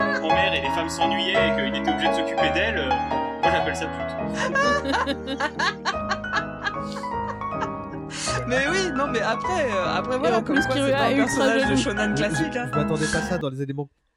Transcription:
grand piano
Already playing: G#3 C#4 E4 G#4 C#5 E5
0.30 E2 C#5 E5 G#5
0.64 C#4 E4 A#5
1.01 G#3 C#4 E4 C#5 E5 G#5
1.35 C#2 A#4 C#5 E5
1.72 C#4 E4
1.87 F#5
2.05 A#3 C#4 E4 C#5 E5 G#5
2.38 D#2 C#5 D#5 G5
2.76 C#4 D#4
2.91 G#5
3.11 A#3 C#4 D#4 D#5 G5 A#5
3.43 E2 C#5 E5 G#5
3.60 F#5
3.83 B3 C#4
4.00 E5
4.18 C#2 E3 A#3 C#4 D#5
4.52 C#5
4.63 D#2 D#4 G4 A#4
5.09 G3 A#3
5.55 D#3 G3 A#3
5.92 G#1 D#5 D#6
6.24 F#6
6.33 D#3 G#3 B3 E5 E6
6.64 D#6
6.74 D#3 G#3 B3 C#5 C#6
7.03 B5
7.11 G#1 A#4 A#5
7.41 C#6
7.51 D#3 G3 C#4 D#5 D#6
7.92 D#3 G3 C#4
8.26 B1 D#5 D#6
8.57 G#6
8.66 D#3 G#3 B3 F#5 F#6
8.96 E6
9.06 D#3 G#3 B3 D#5 D#6
9.34 C#6
9.44 G#1 B4 B5
9.72 C#6
9.82 D#3 G#3 B3 D#5 D#6
10.24 D#3 G#3 B3
10.56 A#1 G5 G6
10.93 C#3 G3 C#4
11.27 C#3 G3 C#4 A#5 A#6
11.62 B1 G#5 G#6
11.97 G#3 B3 D#4 F#5 F#6
12.34 G#3 B3 D#4 G#5 G#6
12.73 C#2 G#3 A#3 E4 E5 E6
13.03 G#6
13.13 D2 G#3 A#3 F4 G5 G6

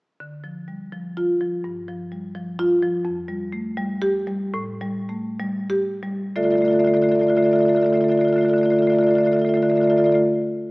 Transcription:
marimba
0.20 D3
0.44 F3
0.68 G3
0.92 F3
1.17 F4
1.41 F3
1.64 G2
1.88 F3
2.12 G3
2.35 F3
2.59 F4
2.82 F3
3.05 F2
3.28 G3
3.53 A3
3.77 G3
4.02 G4
4.27 G3
4.54 A2
4.81 G3
5.09 A3
5.40 G3
5.70 G4
6.03 G3
6.36 D3 A3 F4 A4 D5 E5
6.43 D3 A3 F4 A4 D5 E5
6.50 A3 F4 A4 D5 E5
6.55 D3 A4 D5 E5
6.61 D3 A3 F4
6.65 F4 A4 D5 E5
6.71 A3 A4 D5 E5
6.75 D3 F4
6.79 A3 A4 D5 E5
6.84 D3 A3 F4 D5 E5
6.88 A4
6.93 D3 A3 F4 A4 D5 E5
7.01 D3 A3 F4 A4 D5 E5
7.09 D3 A3 F4 A4 D5 E5
7.15 D5 E5
7.19 D3 A3 F4 A4 D5 E5
7.27 D3 A3 F4 A4 D5 E5
7.35 D3 A3 F4 A4 D5 E5
7.43 D3 A3 F4 A4 D5 E5
7.49 A3 F4 A4 D5 E5
7.55 D3 A4 D5
7.60 A3 F4 A4 E5
7.65 D3 F4 D5 E5
7.69 A3 A4
7.73 D3 A4 D5 E5
7.77 A3 F4 D5
7.82 D3 F4 A4 E5
7.86 A3 A4 D5 E5
7.93 D3 A3 F4 D5 E5
7.97 D3 F4 A4 D5
8.02 A3 A4 E5
8.08 D3 A3 F4 A4 D5 E5
8.15 F4 D5 E5
8.19 D3 A3 A4 D5
8.24 D3 F4 A4 E5
8.29 A3 D5 E5
8.33 D3 F4 A4 D5
8.38 A3 F4 E5
8.43 D3 A3 A4 D5 E5
8.49 F4 A4 D5 E5
8.53 D3 A3 D5
8.58 A3 F4 A4 E5
8.63 D3 F4 A4 D5 E5
8.70 D3 A3 F4 A4 D5 E5
8.76 A3 A4 D5 E5
8.81 D3 F4 D5
8.85 A3 A4 E5
8.90 D3 F4 A4 D5 E5
8.95 D3 A3 F4 D5 E5
9.01 A3 A4 D5
9.07 D3 F4 A4 E5
9.11 A3 D5 E5
9.15 D3 A3 F4 A4 D5
9.20 A4 E5
9.25 D3 A3 F4 D5 E5
9.32 F4 A4 D5 E5
9.36 D3 A3 A4
9.40 F4 D5 E5
9.44 D3 A3 A4 D5
9.49 F4 E5
9.54 D3 A3 F4 A4 D5 E5
9.62 D3 A3 F4 A4 D5 E5
9.69 D3 A3 A4 D5 E5
9.74 F4 A4 D5 E5
9.78 D3 A3 F4
9.83 A4 D5 E5
9.88 D3 A3 F4 A4 D5 E5
9.97 D3 A3 F4 A4 D5 E5
10.04 A3 F4 A4 D5 E5
10.09 D3 A4 D5 E5
10.14 A3 F4

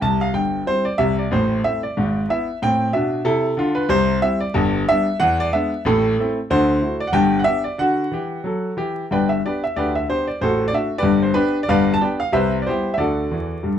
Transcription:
grand piano
0.01 C2 C3 A5
0.21 F5
0.34 G1 G2 G5
0.66 G3 C4 E4 C5
0.85 D5
0.98 C2 C3 E5
1.19 D5
1.31 A1 A2 C5
1.64 A3 C4 E4 E5
1.83 D5
1.97 G#1 G#2
2.29 B3 E4 E5
2.62 A2 C4 G5
2.93 B2 D4 E5
3.24 C3 E4 A4
3.57 D3 F4
3.75 B4
3.89 C2 C3 C5
4.21 G3 C4 E4 E5
4.40 D5
4.54 G1 G2
4.88 G3 B3 D4 E5
5.20 E2 E3 F#5
5.40 D5
5.53 G#3 B3 D4 E5
5.85 A1 A2 A4
6.19 A3 C4 E4
6.50 D2 D3 C5
6.81 A3 E4 F#4
7.00 D5
7.07 F#5
7.12 G1 G2 G5
7.39 F#5
7.44 B3 D4 G4 E5
7.64 D5
7.78 D3 F#4 F#5
8.12 E3 G4
8.44 F#3 A4
8.77 E3 G4
9.11 G1 G2 B4 D5 G5
9.29 E5
9.45 B3 D4 G4 B4 D5
9.64 E5
9.76 D2 D3 G4 B4 D5
9.95 E5
10.08 B3 D4 G4 C5
10.28 D5
10.41 A1 A2 F#4 A4 C5
10.68 D5
10.73 A3 D4 F#4 E5
10.98 G1 G4 B4 D5
11.03 G2
11.22 C5
11.33 B3 D4 G4 B4
11.63 D5
11.68 G1 G2 B4 D5 F5
11.94 A5
12.01 B3 D4 G4 B4 D5 G5
12.20 F5
12.32 C2 C3 B4 C5 E5
12.62 D5
12.67 G3 B3 E4 G4 C5
12.94 D2 D3 E5
12.98 F#4 A4 D5
13.31 E2 E3
13.63 G2 G3

